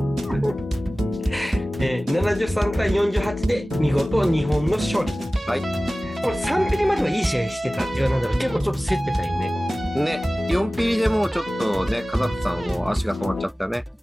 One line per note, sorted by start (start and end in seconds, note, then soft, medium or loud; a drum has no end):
0.00 0.10 C#2 medium
0.00 0.38 F#3 medium
0.00 0.38 B3 medium
0.00 0.38 E4 medium
0.00 0.38 G#4 loud
0.17 muted upright bass stroke soft
0.17 snare loud
0.17 closed hi-hat medium
0.31 0.41 C#2 medium
0.31 high conga medium
0.44 0.92 F#3 medium
0.44 0.92 B3 medium
0.44 0.93 E4 medium
0.44 0.93 B4 loud
0.44 muted upright bass stroke soft
0.44 closed hi-hat medium
0.58 0.78 F#2 medium
0.71 kick medium
0.71 closed hi-hat medium
0.71 low conga soft
0.85 1.06 A2 medium
0.99 1.47 F#3 medium
0.99 1.47 B3 medium
0.99 1.47 E4 medium
0.99 1.47 A4 medium
0.99 kick medium
0.99 closed hi-hat medium
0.99 high conga medium
0.99 low conga soft
1.13 muted upright bass stroke soft
1.26 1.36 F#2 medium
1.26 kick medium
1.26 closed hi-hat medium
1.52 1.73 F#2 loud
1.52 2.01 F#3 medium
1.52 2.01 B3 medium
1.52 2.01 E4 medium
1.52 2.02 G#4 medium
1.52 kick medium
1.52 closed hi-hat medium
1.52 high conga medium
1.52 low conga soft
1.79 2.00 B2 medium
1.79 snare soft
1.79 closed hi-hat medium
1.79 low conga medium
2.07 2.56 F#3 medium
2.07 2.56 B3 medium
2.07 2.56 E4 medium
2.07 2.56 A4 medium
2.07 snare loud
2.07 closed hi-hat medium
2.20 2.31 F#2 medium
2.20 high conga medium
2.35 closed hi-hat medium
2.48 2.58 F#2 medium
2.61 3.09 F#3 medium
2.61 3.10 B3 medium
2.61 3.10 E4 medium
2.61 3.10 A4 medium
2.61 muted upright bass stroke soft
2.61 kick loud
2.61 closed hi-hat medium
2.61 low conga soft
2.75 3.06 E2 medium
2.75 low conga medium
2.89 kick medium
2.89 closed hi-hat medium
2.89 high conga medium
2.89 low conga soft
3.15 3.64 F#3 medium
3.15 3.26 F#3 medium
3.15 3.64 B3 medium
3.15 3.64 E4 medium
3.15 3.65 A4 medium
3.15 kick medium
3.15 closed hi-hat medium
3.43 3.54 F#2 medium
3.43 kick loud
3.43 closed hi-hat medium
3.43 high conga medium
3.58 muted upright bass stroke soft
3.70 3.91 C#2 medium
3.70 4.19 F#3 medium
3.70 4.19 B3 medium
3.70 4.19 E4 medium
3.70 4.19 A4 loud
3.70 closed hi-hat medium
3.70 low conga medium
3.98 muted upright bass stroke soft
3.98 snare loud
3.98 closed hi-hat medium
4.11 4.21 C#2 medium
4.11 high conga medium
4.25 4.73 F#3 medium
4.25 4.73 B3 medium
4.25 4.73 E4 medium
4.25 4.74 A4 medium
4.25 muted upright bass stroke soft
4.25 snare soft
4.25 closed hi-hat medium
4.25 low conga soft
4.39 4.59 F#2 medium
4.39 low conga soft
4.52 kick medium
4.52 snare soft
4.66 4.87 A2 medium
4.66 snare soft
4.66 low conga medium
4.79 5.28 F#3 medium
4.79 5.28 B3 medium
4.79 5.28 E4 medium
4.79 5.28 B4 medium
4.79 5.05 E5 medium
4.79 snare medium
4.79 high conga medium
4.93 muted upright bass stroke soft
4.93 snare medium
5.07 5.17 F#2 medium
5.07 5.32 G#5 medium
5.07 snare medium
5.20 snare medium
5.33 5.85 F#2 medium
5.33 5.63 C#5 medium
5.33 kick medium
5.33 crash medium
5.47 5.59 F#3 medium
5.47 5.59 B3 medium
5.47 5.59 E4 medium
5.47 5.59 G#4 medium
5.60 5.73 F#3 medium
5.60 5.73 B3 medium
5.60 5.73 E4 medium
5.60 5.73 F#4 medium
5.60 5.90 E5 medium
5.60 closed hi-hat medium
5.74 6.22 F#3 medium
5.74 6.22 B3 medium
5.74 6.23 E4 medium
5.74 6.22 F#4 medium
5.87 6.17 C#5 medium
5.87 snare medium
5.87 closed hi-hat medium
6.03 6.23 E2 medium
6.15 6.44 E5 medium
6.15 closed hi-hat medium
6.28 6.53 F#3 medium
6.28 6.53 B3 medium
6.28 6.53 E4 medium
6.28 6.53 G#4 medium
6.28 muted upright bass stroke soft
6.42 6.58 E2 medium
6.42 6.99 G#5 medium
6.42 closed hi-hat medium
6.55 6.67 F#2 medium
6.55 7.52 F#3 medium
6.55 7.52 B3 medium
6.55 7.53 E4 medium
6.55 7.53 G#4 medium
6.69 6.90 E2 medium
6.69 kick medium
6.69 closed hi-hat soft
6.96 7.08 F#3 medium
6.96 7.23 F#5 medium
6.96 closed hi-hat soft
7.11 muted upright bass stroke soft
7.24 7.45 F#3 medium
7.24 7.75 E5 medium
7.24 kick medium
7.24 closed hi-hat medium
7.52 closed hi-hat medium
7.64 8.25 F#3 medium
7.64 8.25 B3 medium
7.64 8.25 E4 medium
7.64 8.25 G#4 medium
7.79 8.57 B4 medium
7.79 muted upright bass stroke soft
7.79 snare loud
7.79 closed hi-hat medium
7.92 8.13 C#2 medium
8.06 kick medium
8.06 snare soft
8.06 closed hi-hat medium
8.32 8.43 B2 medium
8.32 9.17 F#3 medium
8.32 9.18 B3 medium
8.32 9.18 E4 medium
8.32 9.18 B4 medium
8.32 kick medium
8.32 closed hi-hat medium
8.47 8.77 C#2 medium
8.60 kick medium
8.60 closed hi-hat soft
8.87 9.08 C#2 medium
8.87 9.66 G#5 medium
8.87 kick medium
8.87 snare soft
8.87 closed hi-hat medium
9.15 9.66 F#2 medium
9.15 kick medium
9.15 closed hi-hat medium
9.27 9.40 F#3 medium
9.27 9.40 B3 medium
9.27 9.40 E4 medium
9.27 9.41 G#4 medium
9.42 9.54 F#3 medium
9.42 9.54 B3 medium
9.42 9.54 E4 medium
9.42 9.54 G#4 medium
9.42 closed hi-hat medium
9.55 10.04 F#3 medium
9.55 10.04 B3 medium
9.55 10.04 E4 medium
9.55 10.04 B4 medium
9.69 10.23 F#5 medium
9.69 snare medium
9.69 closed hi-hat medium
9.84 10.04 E2 medium
9.97 closed hi-hat medium
10.09 10.34 F#3 medium
10.09 10.34 B3 medium
10.09 10.34 E4 medium
10.09 10.34 B4 medium
10.09 muted upright bass stroke soft
10.24 10.38 E2 medium
10.24 10.49 E5 medium
10.24 closed hi-hat medium
10.37 10.48 F#2 medium
10.37 11.05 F#3 medium
10.37 11.06 B3 medium
10.37 11.06 E4 medium
10.37 11.06 G#4 medium
10.51 10.72 E2 medium
10.51 10.58 D5 medium
10.51 kick medium
10.51 closed hi-hat medium
10.79 10.89 F#3 medium
10.79 11.32 C#5 medium
10.79 snare soft
10.79 closed hi-hat soft
10.92 muted upright bass stroke soft
11.06 11.26 E2 medium
11.06 kick medium
11.06 closed hi-hat medium
11.33 11.88 B4 medium
11.33 closed hi-hat soft
11.46 12.07 F#3 medium
11.46 12.06 B3 medium
11.46 12.07 E4 medium
11.46 12.07 A4 medium
11.60 muted upright bass stroke soft
11.60 snare medium
11.60 closed hi-hat medium
11.74 11.95 B1 medium
11.87 12.13 C#5 medium
11.87 kick medium
11.87 closed hi-hat medium
12.14 12.25 A2 medium
12.14 12.99 F#3 medium
12.14 12.98 B3 medium
12.14 12.99 E4 medium
12.14 12.99 F#4 medium
12.14 12.72 B4 medium
12.14 kick medium
12.14 snare soft
12.14 closed hi-hat medium
12.29 12.59 B1 medium
12.42 kick medium
12.42 closed hi-hat soft
12.69 12.90 B1 medium
12.69 kick medium
12.69 closed hi-hat medium
12.96 13.45 E2 medium
12.96 kick medium
12.96 closed hi-hat medium
13.10 13.22 F#3 medium
13.10 13.22 B3 medium
13.10 13.22 E4 medium
13.10 13.22 F#4 medium
13.23 13.35 F#3 medium
13.23 13.35 B3 medium
13.23 13.36 E4 medium
13.23 13.36 B4 medium
13.23 closed hi-hat medium
13.37 13.45 F#3 medium
13.37 13.45 B3 medium
13.37 13.45 E4 medium
13.37 13.45 G#4 medium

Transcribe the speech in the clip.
えー、73対48で見事日本の勝利。はい。これ3ピリまではいい試合してたっていうかなんだろう、結構ちょっと競ってたよね。た。ね、4ピリでもうちょっとね、カザフさんも足が止まっちゃったね。